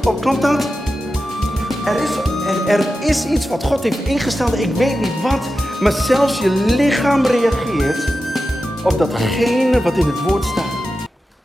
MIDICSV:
0, 0, Header, 1, 6, 480
1, 0, Start_track
1, 0, Tempo, 554529
1, 29, Time_signature, 4, 2, 24, 8
1, 9576, End_track
2, 0, Start_track
2, 0, Title_t, "Flute"
2, 0, Program_c, 0, 73
2, 293, Note_on_c, 0, 80, 94
2, 1004, Note_on_c, 0, 86, 101
2, 1017, Note_off_c, 0, 80, 0
2, 1357, Note_off_c, 0, 86, 0
2, 1371, Note_on_c, 0, 86, 96
2, 1473, Note_off_c, 0, 86, 0
2, 1487, Note_on_c, 0, 86, 106
2, 1970, Note_on_c, 0, 87, 112
2, 1983, Note_off_c, 0, 86, 0
2, 2317, Note_off_c, 0, 87, 0
2, 2322, Note_on_c, 0, 80, 86
2, 3002, Note_off_c, 0, 80, 0
2, 4113, Note_on_c, 0, 82, 93
2, 4797, Note_off_c, 0, 82, 0
2, 4820, Note_on_c, 0, 87, 104
2, 5160, Note_off_c, 0, 87, 0
2, 5182, Note_on_c, 0, 87, 112
2, 5547, Note_on_c, 0, 82, 88
2, 5560, Note_off_c, 0, 87, 0
2, 5789, Note_off_c, 0, 82, 0
2, 6048, Note_on_c, 0, 86, 94
2, 6753, Note_on_c, 0, 91, 107
2, 6766, Note_off_c, 0, 86, 0
2, 7111, Note_off_c, 0, 91, 0
2, 7118, Note_on_c, 0, 91, 111
2, 7476, Note_on_c, 0, 86, 87
2, 7489, Note_off_c, 0, 91, 0
2, 7712, Note_off_c, 0, 86, 0
2, 7887, Note_on_c, 0, 84, 66
2, 7956, Note_on_c, 0, 82, 104
2, 7969, Note_off_c, 0, 84, 0
2, 8680, Note_on_c, 0, 86, 109
2, 8693, Note_off_c, 0, 82, 0
2, 9035, Note_on_c, 0, 84, 107
2, 9048, Note_off_c, 0, 86, 0
2, 9390, Note_on_c, 0, 82, 109
2, 9403, Note_off_c, 0, 84, 0
2, 9576, Note_off_c, 0, 82, 0
2, 9576, End_track
3, 0, Start_track
3, 0, Title_t, "FM electric piano"
3, 0, Program_c, 1, 5
3, 0, Control_c, 1, 64, 127
3, 31, Note_on_c, 1, 56, 87
3, 34, Note_on_c, 1, 62, 82
3, 37, Note_on_c, 1, 66, 83
3, 40, Note_on_c, 1, 70, 95
3, 41, Control_c, 1, 64, 0
3, 165, Control_c, 1, 64, 127
3, 249, Note_off_c, 1, 56, 0
3, 251, Note_off_c, 1, 62, 0
3, 252, Note_off_c, 1, 66, 0
3, 254, Note_off_c, 1, 70, 0
3, 272, Note_on_c, 1, 56, 79
3, 276, Note_on_c, 1, 62, 69
3, 278, Note_on_c, 1, 66, 70
3, 283, Note_on_c, 1, 70, 80
3, 1146, Note_off_c, 1, 56, 0
3, 1148, Note_off_c, 1, 62, 0
3, 1149, Note_off_c, 1, 66, 0
3, 1152, Note_off_c, 1, 70, 0
3, 1960, Note_on_c, 1, 63, 68
3, 1961, Note_on_c, 1, 54, 72
3, 1962, Control_c, 1, 64, 0
3, 1962, Note_on_c, 1, 65, 72
3, 1968, Note_on_c, 1, 73, 86
3, 2111, Control_c, 1, 64, 127
3, 2174, Note_off_c, 1, 54, 0
3, 2174, Note_off_c, 1, 63, 0
3, 2175, Note_off_c, 1, 65, 0
3, 2178, Note_off_c, 1, 73, 0
3, 2196, Note_on_c, 1, 54, 78
3, 2198, Note_on_c, 1, 63, 66
3, 2202, Note_on_c, 1, 65, 67
3, 2202, Note_on_c, 1, 73, 82
3, 3068, Note_off_c, 1, 54, 0
3, 3070, Note_off_c, 1, 63, 0
3, 3071, Note_off_c, 1, 65, 0
3, 3071, Note_off_c, 1, 73, 0
3, 3875, Note_on_c, 1, 56, 86
3, 3881, Note_on_c, 1, 61, 80
3, 3881, Note_on_c, 1, 63, 80
3, 3884, Control_c, 1, 64, 0
3, 3886, Note_on_c, 1, 72, 94
3, 4037, Control_c, 1, 64, 127
3, 4092, Note_off_c, 1, 56, 0
3, 4095, Note_off_c, 1, 61, 0
3, 4095, Note_off_c, 1, 63, 0
3, 4097, Note_off_c, 1, 72, 0
3, 4116, Note_on_c, 1, 56, 69
3, 4119, Note_on_c, 1, 61, 66
3, 4123, Note_on_c, 1, 72, 81
3, 4125, Note_on_c, 1, 63, 66
3, 4988, Note_off_c, 1, 56, 0
3, 4990, Note_off_c, 1, 61, 0
3, 4992, Note_off_c, 1, 72, 0
3, 4993, Note_off_c, 1, 63, 0
3, 5791, Note_on_c, 1, 58, 76
3, 5791, Note_on_c, 1, 62, 65
3, 5795, Note_on_c, 1, 64, 68
3, 5800, Note_on_c, 1, 72, 84
3, 5803, Control_c, 1, 64, 0
3, 5970, Control_c, 1, 64, 127
3, 6010, Note_off_c, 1, 58, 0
3, 6010, Note_off_c, 1, 62, 0
3, 6012, Note_off_c, 1, 64, 0
3, 6014, Note_off_c, 1, 72, 0
3, 6031, Note_on_c, 1, 58, 75
3, 6031, Note_on_c, 1, 62, 67
3, 6034, Note_on_c, 1, 64, 68
3, 6037, Note_on_c, 1, 72, 79
3, 6905, Note_off_c, 1, 58, 0
3, 6905, Note_off_c, 1, 62, 0
3, 6907, Note_off_c, 1, 64, 0
3, 6908, Note_off_c, 1, 72, 0
3, 7706, Note_on_c, 1, 56, 73
3, 7710, Note_on_c, 1, 62, 69
3, 7713, Note_on_c, 1, 66, 68
3, 7717, Note_on_c, 1, 70, 83
3, 7720, Control_c, 1, 64, 0
3, 7854, Control_c, 1, 64, 127
3, 7926, Note_off_c, 1, 56, 0
3, 7928, Note_off_c, 1, 62, 0
3, 7930, Note_off_c, 1, 66, 0
3, 7932, Note_off_c, 1, 70, 0
3, 7948, Note_on_c, 1, 56, 78
3, 7950, Note_on_c, 1, 61, 56
3, 7952, Note_on_c, 1, 66, 65
3, 7956, Note_on_c, 1, 70, 84
3, 8006, Note_off_c, 1, 61, 0
3, 8008, Note_on_c, 1, 62, 72
3, 8823, Note_off_c, 1, 56, 0
3, 8825, Note_off_c, 1, 66, 0
3, 8827, Note_off_c, 1, 70, 0
3, 8853, Note_off_c, 1, 62, 0
3, 9576, End_track
4, 0, Start_track
4, 0, Title_t, "Analog synth pad"
4, 0, Program_c, 2, 89
4, 0, Note_on_c, 2, 50, 81
4, 0, Note_on_c, 2, 58, 71
4, 33, Note_on_c, 2, 56, 75
4, 35, Note_on_c, 2, 77, 85
4, 38, Note_on_c, 2, 54, 68
4, 1910, Note_off_c, 2, 50, 0
4, 1933, Note_off_c, 2, 56, 0
4, 1952, Note_on_c, 2, 51, 79
4, 1953, Note_on_c, 2, 61, 73
4, 3839, Note_off_c, 2, 77, 0
4, 3840, Note_off_c, 2, 54, 0
4, 3853, Note_off_c, 2, 51, 0
4, 3853, Note_off_c, 2, 61, 0
4, 3868, Note_on_c, 2, 63, 88
4, 3870, Note_on_c, 2, 72, 73
4, 3871, Note_on_c, 2, 61, 74
4, 3872, Note_on_c, 2, 56, 75
4, 5770, Note_off_c, 2, 63, 0
4, 5771, Note_off_c, 2, 61, 0
4, 5772, Note_off_c, 2, 56, 0
4, 5786, Note_on_c, 2, 50, 79
4, 5788, Note_on_c, 2, 64, 90
4, 5790, Note_on_c, 2, 55, 74
4, 7675, Note_off_c, 2, 72, 0
4, 7689, Note_off_c, 2, 64, 0
4, 7690, Note_off_c, 2, 55, 0
4, 7705, Note_on_c, 2, 77, 88
4, 7708, Note_on_c, 2, 54, 76
4, 7709, Note_on_c, 2, 56, 70
4, 9576, Note_off_c, 2, 50, 0
4, 9576, Note_off_c, 2, 54, 0
4, 9576, Note_off_c, 2, 56, 0
4, 9576, Note_off_c, 2, 58, 0
4, 9576, Note_off_c, 2, 77, 0
4, 9576, End_track
5, 0, Start_track
5, 0, Title_t, "Fretless electric bass"
5, 0, Program_c, 3, 35
5, 31, Note_on_c, 3, 34, 100
5, 215, Note_off_c, 3, 34, 0
5, 271, Note_on_c, 3, 34, 94
5, 548, Note_off_c, 3, 34, 0
5, 752, Note_on_c, 3, 38, 90
5, 1029, Note_off_c, 3, 38, 0
5, 1232, Note_on_c, 3, 38, 90
5, 1416, Note_off_c, 3, 38, 0
5, 1473, Note_on_c, 3, 34, 97
5, 1657, Note_off_c, 3, 34, 0
5, 1712, Note_on_c, 3, 38, 92
5, 1896, Note_off_c, 3, 38, 0
5, 1951, Note_on_c, 3, 39, 101
5, 2136, Note_off_c, 3, 39, 0
5, 2309, Note_on_c, 3, 51, 91
5, 2495, Note_off_c, 3, 51, 0
5, 2670, Note_on_c, 3, 39, 82
5, 2947, Note_off_c, 3, 39, 0
5, 3151, Note_on_c, 3, 42, 87
5, 3336, Note_off_c, 3, 42, 0
5, 3633, Note_on_c, 3, 33, 81
5, 3817, Note_off_c, 3, 33, 0
5, 3873, Note_on_c, 3, 34, 101
5, 4057, Note_off_c, 3, 34, 0
5, 4115, Note_on_c, 3, 34, 97
5, 4390, Note_off_c, 3, 34, 0
5, 4594, Note_on_c, 3, 36, 93
5, 4870, Note_off_c, 3, 36, 0
5, 5076, Note_on_c, 3, 36, 92
5, 5259, Note_off_c, 3, 36, 0
5, 5313, Note_on_c, 3, 34, 95
5, 5497, Note_off_c, 3, 34, 0
5, 5553, Note_on_c, 3, 35, 85
5, 5737, Note_off_c, 3, 35, 0
5, 5793, Note_on_c, 3, 36, 109
5, 5976, Note_off_c, 3, 36, 0
5, 6034, Note_on_c, 3, 36, 95
5, 6309, Note_off_c, 3, 36, 0
5, 6510, Note_on_c, 3, 36, 91
5, 6787, Note_off_c, 3, 36, 0
5, 6990, Note_on_c, 3, 40, 92
5, 7175, Note_off_c, 3, 40, 0
5, 7468, Note_on_c, 3, 33, 86
5, 7709, Note_off_c, 3, 33, 0
5, 7709, Note_on_c, 3, 34, 102
5, 7894, Note_off_c, 3, 34, 0
5, 7950, Note_on_c, 3, 34, 102
5, 8226, Note_off_c, 3, 34, 0
5, 8428, Note_on_c, 3, 38, 98
5, 8705, Note_off_c, 3, 38, 0
5, 8910, Note_on_c, 3, 38, 93
5, 9094, Note_off_c, 3, 38, 0
5, 9146, Note_on_c, 3, 36, 99
5, 9332, Note_off_c, 3, 36, 0
5, 9385, Note_on_c, 3, 33, 89
5, 9571, Note_off_c, 3, 33, 0
5, 9576, End_track
6, 0, Start_track
6, 0, Title_t, "Drums"
6, 29, Note_on_c, 9, 42, 103
6, 31, Note_on_c, 9, 36, 122
6, 116, Note_off_c, 9, 42, 0
6, 117, Note_off_c, 9, 36, 0
6, 152, Note_on_c, 9, 42, 55
6, 239, Note_off_c, 9, 42, 0
6, 271, Note_on_c, 9, 42, 68
6, 279, Note_on_c, 9, 38, 36
6, 357, Note_off_c, 9, 42, 0
6, 366, Note_off_c, 9, 38, 0
6, 390, Note_on_c, 9, 42, 54
6, 477, Note_off_c, 9, 42, 0
6, 517, Note_on_c, 9, 38, 127
6, 603, Note_off_c, 9, 38, 0
6, 633, Note_on_c, 9, 42, 57
6, 719, Note_off_c, 9, 42, 0
6, 747, Note_on_c, 9, 42, 76
6, 752, Note_on_c, 9, 36, 95
6, 834, Note_off_c, 9, 42, 0
6, 838, Note_off_c, 9, 36, 0
6, 871, Note_on_c, 9, 42, 45
6, 958, Note_off_c, 9, 42, 0
6, 987, Note_on_c, 9, 42, 91
6, 992, Note_on_c, 9, 36, 86
6, 1074, Note_off_c, 9, 42, 0
6, 1078, Note_off_c, 9, 36, 0
6, 1116, Note_on_c, 9, 42, 43
6, 1121, Note_on_c, 9, 38, 38
6, 1203, Note_off_c, 9, 42, 0
6, 1207, Note_off_c, 9, 38, 0
6, 1228, Note_on_c, 9, 42, 73
6, 1234, Note_on_c, 9, 36, 93
6, 1315, Note_off_c, 9, 42, 0
6, 1321, Note_off_c, 9, 36, 0
6, 1352, Note_on_c, 9, 42, 58
6, 1354, Note_on_c, 9, 36, 100
6, 1439, Note_off_c, 9, 42, 0
6, 1440, Note_off_c, 9, 36, 0
6, 1476, Note_on_c, 9, 38, 117
6, 1563, Note_off_c, 9, 38, 0
6, 1595, Note_on_c, 9, 42, 51
6, 1681, Note_off_c, 9, 42, 0
6, 1713, Note_on_c, 9, 42, 70
6, 1800, Note_off_c, 9, 42, 0
6, 1838, Note_on_c, 9, 42, 58
6, 1842, Note_on_c, 9, 38, 37
6, 1925, Note_off_c, 9, 42, 0
6, 1928, Note_off_c, 9, 38, 0
6, 1954, Note_on_c, 9, 36, 127
6, 1954, Note_on_c, 9, 42, 98
6, 2040, Note_off_c, 9, 36, 0
6, 2041, Note_off_c, 9, 42, 0
6, 2075, Note_on_c, 9, 42, 52
6, 2162, Note_off_c, 9, 42, 0
6, 2188, Note_on_c, 9, 42, 74
6, 2197, Note_on_c, 9, 38, 34
6, 2275, Note_off_c, 9, 42, 0
6, 2283, Note_off_c, 9, 38, 0
6, 2308, Note_on_c, 9, 42, 56
6, 2394, Note_off_c, 9, 42, 0
6, 2431, Note_on_c, 9, 38, 127
6, 2518, Note_off_c, 9, 38, 0
6, 2549, Note_on_c, 9, 42, 52
6, 2635, Note_off_c, 9, 42, 0
6, 2669, Note_on_c, 9, 42, 76
6, 2673, Note_on_c, 9, 36, 94
6, 2756, Note_off_c, 9, 42, 0
6, 2760, Note_off_c, 9, 36, 0
6, 2791, Note_on_c, 9, 42, 46
6, 2878, Note_off_c, 9, 42, 0
6, 2909, Note_on_c, 9, 42, 90
6, 2913, Note_on_c, 9, 36, 89
6, 2996, Note_off_c, 9, 42, 0
6, 2999, Note_off_c, 9, 36, 0
6, 3032, Note_on_c, 9, 42, 43
6, 3119, Note_off_c, 9, 42, 0
6, 3145, Note_on_c, 9, 42, 76
6, 3154, Note_on_c, 9, 36, 90
6, 3232, Note_off_c, 9, 42, 0
6, 3240, Note_off_c, 9, 36, 0
6, 3270, Note_on_c, 9, 42, 59
6, 3356, Note_off_c, 9, 42, 0
6, 3392, Note_on_c, 9, 38, 113
6, 3478, Note_off_c, 9, 38, 0
6, 3513, Note_on_c, 9, 42, 53
6, 3514, Note_on_c, 9, 36, 94
6, 3599, Note_off_c, 9, 42, 0
6, 3601, Note_off_c, 9, 36, 0
6, 3628, Note_on_c, 9, 46, 66
6, 3715, Note_off_c, 9, 46, 0
6, 3752, Note_on_c, 9, 42, 53
6, 3756, Note_on_c, 9, 38, 36
6, 3839, Note_off_c, 9, 42, 0
6, 3843, Note_off_c, 9, 38, 0
6, 3871, Note_on_c, 9, 42, 109
6, 3874, Note_on_c, 9, 36, 124
6, 3957, Note_off_c, 9, 42, 0
6, 3961, Note_off_c, 9, 36, 0
6, 3997, Note_on_c, 9, 42, 53
6, 4084, Note_off_c, 9, 42, 0
6, 4113, Note_on_c, 9, 42, 70
6, 4121, Note_on_c, 9, 38, 35
6, 4200, Note_off_c, 9, 42, 0
6, 4208, Note_off_c, 9, 38, 0
6, 4235, Note_on_c, 9, 42, 57
6, 4321, Note_off_c, 9, 42, 0
6, 4362, Note_on_c, 9, 38, 124
6, 4448, Note_off_c, 9, 38, 0
6, 4477, Note_on_c, 9, 42, 54
6, 4564, Note_off_c, 9, 42, 0
6, 4591, Note_on_c, 9, 42, 77
6, 4594, Note_on_c, 9, 36, 93
6, 4678, Note_off_c, 9, 42, 0
6, 4681, Note_off_c, 9, 36, 0
6, 4716, Note_on_c, 9, 42, 49
6, 4803, Note_off_c, 9, 42, 0
6, 4834, Note_on_c, 9, 36, 91
6, 4835, Note_on_c, 9, 42, 92
6, 4921, Note_off_c, 9, 36, 0
6, 4922, Note_off_c, 9, 42, 0
6, 4957, Note_on_c, 9, 42, 44
6, 4961, Note_on_c, 9, 38, 37
6, 5044, Note_off_c, 9, 42, 0
6, 5048, Note_off_c, 9, 38, 0
6, 5071, Note_on_c, 9, 42, 77
6, 5074, Note_on_c, 9, 36, 90
6, 5158, Note_off_c, 9, 42, 0
6, 5161, Note_off_c, 9, 36, 0
6, 5190, Note_on_c, 9, 42, 59
6, 5193, Note_on_c, 9, 36, 102
6, 5277, Note_off_c, 9, 42, 0
6, 5279, Note_off_c, 9, 36, 0
6, 5318, Note_on_c, 9, 38, 108
6, 5404, Note_off_c, 9, 38, 0
6, 5436, Note_on_c, 9, 42, 54
6, 5522, Note_off_c, 9, 42, 0
6, 5550, Note_on_c, 9, 42, 64
6, 5636, Note_off_c, 9, 42, 0
6, 5678, Note_on_c, 9, 42, 54
6, 5681, Note_on_c, 9, 38, 37
6, 5764, Note_off_c, 9, 42, 0
6, 5768, Note_off_c, 9, 38, 0
6, 5791, Note_on_c, 9, 36, 121
6, 5791, Note_on_c, 9, 42, 103
6, 5878, Note_off_c, 9, 36, 0
6, 5878, Note_off_c, 9, 42, 0
6, 5913, Note_on_c, 9, 42, 55
6, 5999, Note_off_c, 9, 42, 0
6, 6029, Note_on_c, 9, 42, 71
6, 6116, Note_off_c, 9, 42, 0
6, 6151, Note_on_c, 9, 42, 56
6, 6237, Note_off_c, 9, 42, 0
6, 6275, Note_on_c, 9, 38, 126
6, 6362, Note_off_c, 9, 38, 0
6, 6392, Note_on_c, 9, 42, 56
6, 6479, Note_off_c, 9, 42, 0
6, 6508, Note_on_c, 9, 42, 72
6, 6510, Note_on_c, 9, 36, 94
6, 6595, Note_off_c, 9, 42, 0
6, 6597, Note_off_c, 9, 36, 0
6, 6635, Note_on_c, 9, 42, 49
6, 6722, Note_off_c, 9, 42, 0
6, 6750, Note_on_c, 9, 36, 91
6, 6752, Note_on_c, 9, 42, 92
6, 6836, Note_off_c, 9, 36, 0
6, 6838, Note_off_c, 9, 42, 0
6, 6873, Note_on_c, 9, 42, 45
6, 6877, Note_on_c, 9, 38, 35
6, 6959, Note_off_c, 9, 42, 0
6, 6964, Note_off_c, 9, 38, 0
6, 6988, Note_on_c, 9, 42, 76
6, 6991, Note_on_c, 9, 36, 92
6, 7074, Note_off_c, 9, 42, 0
6, 7078, Note_off_c, 9, 36, 0
6, 7110, Note_on_c, 9, 42, 60
6, 7197, Note_off_c, 9, 42, 0
6, 7233, Note_on_c, 9, 38, 115
6, 7319, Note_off_c, 9, 38, 0
6, 7349, Note_on_c, 9, 42, 57
6, 7350, Note_on_c, 9, 36, 92
6, 7435, Note_off_c, 9, 42, 0
6, 7436, Note_off_c, 9, 36, 0
6, 7468, Note_on_c, 9, 42, 66
6, 7555, Note_off_c, 9, 42, 0
6, 7594, Note_on_c, 9, 42, 56
6, 7598, Note_on_c, 9, 38, 34
6, 7680, Note_off_c, 9, 42, 0
6, 7684, Note_off_c, 9, 38, 0
6, 7707, Note_on_c, 9, 42, 104
6, 7708, Note_on_c, 9, 36, 125
6, 7793, Note_off_c, 9, 42, 0
6, 7794, Note_off_c, 9, 36, 0
6, 7829, Note_on_c, 9, 42, 51
6, 7916, Note_off_c, 9, 42, 0
6, 7946, Note_on_c, 9, 42, 70
6, 7954, Note_on_c, 9, 38, 35
6, 8032, Note_off_c, 9, 42, 0
6, 8041, Note_off_c, 9, 38, 0
6, 8066, Note_on_c, 9, 42, 54
6, 8152, Note_off_c, 9, 42, 0
6, 8191, Note_on_c, 9, 38, 127
6, 8278, Note_off_c, 9, 38, 0
6, 8310, Note_on_c, 9, 42, 56
6, 8397, Note_off_c, 9, 42, 0
6, 8426, Note_on_c, 9, 42, 80
6, 8428, Note_on_c, 9, 36, 95
6, 8513, Note_off_c, 9, 42, 0
6, 8515, Note_off_c, 9, 36, 0
6, 8551, Note_on_c, 9, 42, 47
6, 8637, Note_off_c, 9, 42, 0
6, 8666, Note_on_c, 9, 36, 90
6, 8666, Note_on_c, 9, 42, 96
6, 8753, Note_off_c, 9, 36, 0
6, 8753, Note_off_c, 9, 42, 0
6, 8793, Note_on_c, 9, 42, 43
6, 8797, Note_on_c, 9, 38, 37
6, 8880, Note_off_c, 9, 42, 0
6, 8884, Note_off_c, 9, 38, 0
6, 8905, Note_on_c, 9, 42, 78
6, 8908, Note_on_c, 9, 36, 96
6, 8992, Note_off_c, 9, 42, 0
6, 8995, Note_off_c, 9, 36, 0
6, 9025, Note_on_c, 9, 42, 60
6, 9027, Note_on_c, 9, 36, 94
6, 9111, Note_off_c, 9, 42, 0
6, 9113, Note_off_c, 9, 36, 0
6, 9151, Note_on_c, 9, 38, 108
6, 9237, Note_off_c, 9, 38, 0
6, 9269, Note_on_c, 9, 42, 57
6, 9355, Note_off_c, 9, 42, 0
6, 9388, Note_on_c, 9, 42, 70
6, 9474, Note_off_c, 9, 42, 0
6, 9512, Note_on_c, 9, 42, 54
6, 9516, Note_on_c, 9, 38, 37
6, 9576, Note_off_c, 9, 38, 0
6, 9576, Note_off_c, 9, 42, 0
6, 9576, End_track
0, 0, End_of_file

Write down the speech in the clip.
Oh, klopt dat? Er is, er, er is iets wat God heeft ingesteld, ik weet niet wat. Maar zelfs je lichaam reageert op datgene wat in het woord staat.